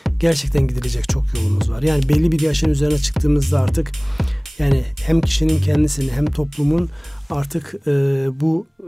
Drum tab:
HH |-o-o-o-o|-o-o-o-o|-o-o-o-o|-o-o-o-o|
BD |o-o-o-o-|o-o-o-o-|o-o-o-o-|o-o-o-o-|